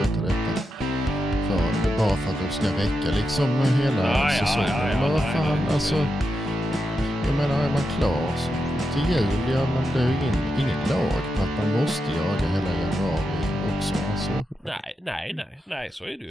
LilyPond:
<<
  \new Staff \with { instrumentName = "Distorted electric guitar" } { \clef bass \time 4/4 \key g \lydian \tempo 4 = 116 <a, e>8 <a, e a>8 r8 <c g c'>8 <g, d g>4 <a, e a>8 <a e' a'>8 | \key d \lydian <d a d'>8 <d a d'>8 <d a d'>8 <d a d'>8 <d a d'>8 <d a d'>8 <d a d'>8 <d a d'>8 | <g, d g>8 <g, d g>8 <g, d g>8 <g, d g>8 <g, d g>8 <g, d g>8 <g, d g>8 <g, d g>8 | <a, e a>8 <a, e a>8 <a, e a>8 <a, e a>8 <a, e a>8 <a, e a>8 <a, e a>8 <e, b, e>8 |
<e, b, e>8 <e, b, e>8 <e, b, e>8 <e, b, e>8 <e, b, e>8 <e, b, e>8 <e, b, e>8 <e, b, e>8 | <d a d'>8 <d a d'>8 <d a d'>8 <d a d'>8 <d a d'>8 <d a d'>8 <d a d'>8 <d a d'>8 | <g, d g>8 <g, d g>8 <g, d g>8 <g, d g>8 <g, d g>8 <g, d g>8 <g, d g>8 <g, d g>8 | }
  \new Staff \with { instrumentName = "Overdriven electric guitar" } { \clef bass \time 4/4 \key g \lydian <a, e>8 <a, e a>8 r8 <c g c'>8 <g, d g>4 <a, e a>8 <a e' a'>8 | \key d \lydian <d a d'>8 <d a d'>8 <d a d'>8 <d a d'>8 <d a d'>8 <d a d'>8 <d a d'>8 <d a d'>8 | <g, d g>8 <g, d g>8 <g, d g>8 <g, d g>8 <g, d g>8 <g, d g>8 <g, d g>8 <g, d g>8 | <a, e a>8 <a, e a>8 <a, e a>8 <a, e a>8 <a, e a>8 <a, e a>8 <a, e a>8 <e, b, e>8 |
<e, b, e>8 <e, b, e>8 <e, b, e>8 <e, b, e>8 <e, b, e>8 <e, b, e>8 <e, b, e>8 <e, b, e>8 | <d a d'>8 <d a d'>8 <d a d'>8 <d a d'>8 <d a d'>8 <d a d'>8 <d a d'>8 <d a d'>8 | <g, d g>8 <g, d g>8 <g, d g>8 <g, d g>8 <g, d g>8 <g, d g>8 <g, d g>8 <g, d g>8 | }
  \new Staff \with { instrumentName = "Fingered electric bass" } { \clef bass \time 4/4 \key g \lydian a,,8 a,,8 r8 c,8 g,,4 a,,8 a,8 | \key d \lydian d,4. d8 d,8 d4. | g,,8 g,,4 g,,8 g,,2 | a,,4. a,8 a,,8 f,,4 e,,8~ |
e,,8 e,,4 e,,8 e,,2 | d,4. d8 d,8 d4. | g,,8 g,,4 g,,8 g,,2 | }
  \new DrumStaff \with { instrumentName = "Drums" } \drummode { \time 4/4 <hh bd>8 <hh bd>8 <hh sn tamb>8 hh8 bd8 bd8 bd16 sn16 bd16 sn16 | <cymc bd>8 hh8 <hh sn tamb>8 <hh bd>8 <hh bd>8 hh8 <hh sn tamb>8 hh8 | <hh bd>8 hh16 sn16 <hh sn tamb>8 <hh bd>8 <hh bd>8 hh8 <hh sn tamb>8 hh8 | <hh bd>8 hh16 sn16 <hh sn tamb>8 <hh bd>8 <hh bd>8 hh8 <hh sn tamb>8 <hh bd>8 |
hh8 hh8 <hh sn tamb>8 <hh bd>8 <hh bd>8 hh8 sn16 tommh16 toml16 tomfh16 | <hh bd>8 hh8 <hh sn tamb>8 <hh bd>8 <hh bd>8 hh8 <hh sn tamb>8 hh8 | <hh bd>8 hh8 <hh sn tamb>8 <hh bd>8 <hh bd>8 hh8 <hh sn tamb>8 hh8 | }
>>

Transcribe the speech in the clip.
skjuta detta. För, det, bara för att de ska räcka liksom hela Ja, ja, säsongen. ja, ja, men vad fan, nej, alltså. Jag menar, är man klar till jul, ja men det är ju ingen, ingen lag på att man måste jaga hela januari också. Alltså, Nej, nej, nej, nej, så är det ju.